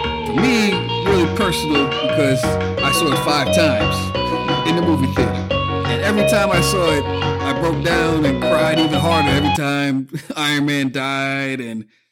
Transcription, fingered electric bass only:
\new Staff \with { instrumentName = "Fingered electric bass" } { \clef bass \time 4/4 \key ces \lydian \tempo 4 = 176 ees,2 bes,,4 ges,4 | ees,2 bes,,4 ges,4 | b,,2 fis,4 fis,4 | b,,2 fis,4 fis,4 |
ges,,2 des,4 des,4 | ges,,2 des,4 ees,8 des,8 | b,,2 fis,4 fis,4 | }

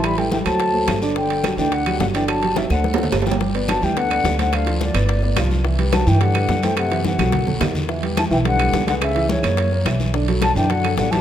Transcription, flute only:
\new Staff \with { instrumentName = "Flute" } { \time 4/4 \key g \major \tempo 4 = 214 b''8 g''8 g''8 a''2 r8 | g''4. g''8 fis''4 fis''8 g''8 | a''4 e''8 fis''4. r4 | r4 a''8 g''8 fis''4. fis''8 |
f''4 d''2~ d''8 r8 | r4 a''8 g''8 fis''4. g''8 | fis''4 fis''2~ fis''8 r8 | r4 a''8 g''8 fis''4. fis''8 |
e''4 cis''2~ cis''8 r8 | r4 a''8 g''8 fis''4 fis''8 a''8 | }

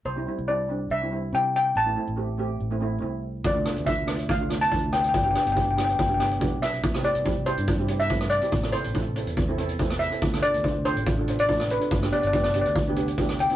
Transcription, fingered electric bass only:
\new Staff \with { instrumentName = "Fingered electric bass" } { \clef bass \time 4/4 \key c \major \tempo 4 = 142 c,8 r16 c,4~ c,16 c,4 c4 | a,,8 r16 a,,4~ a,,16 a,,4 c,4 | d,8 r16 d,4~ d,16 d,4 d,4 | g,,8 r16 g,,4~ g,,16 g,,4 b,,4 |
c,8 r16 c,4 g,2 r16 | a,,8 r16 a,,4 e,2 r16 | d,8 r16 d,4 a,,2 r16 | g,,8 r16 g,,4 d,2 r16 | }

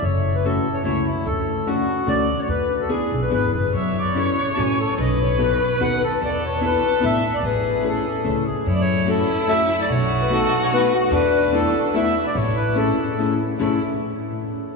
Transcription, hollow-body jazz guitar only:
\new Staff \with { instrumentName = "Hollow-body jazz guitar" } { \time 3/4 \key a \major \tempo 4 = 146 r4 <a cis' e' fis'>8 r8 <a cis' e' fis'>8 r8 | r4 <a cis' d' fis'>8 r8 <a cis' d' fis'>8 r8 | r4 <b d' e' gis'>8 r8 <b d' e' gis'>8 r8 | r4 <cis' e' fis' a'>8 r8 <cis' e' fis' a'>8 r8 |
r4 <b dis' fis' a'>8 r8 <b dis' fis' a'>8 r8 | r4 <b d' e' a'>8 r8 <b d' e' a'>8 r8 | r4 <a cis' e' gis'>8 r8 <a cis' e' gis'>8 r8 | r4 <a cis' e' fis'>8 r8 <a cis' e' fis'>8 r8 |
r4 <a b dis' fis'>8 r8 <a b dis' fis'>8 r8 | r4 <a b d' e'>8 r8 <a b d' e'>8 r8 | r4 <a cis' e' gis'>8 r8 <a cis' e' gis'>8 r8 | <a cis' e' gis'>8 r2 r8 | }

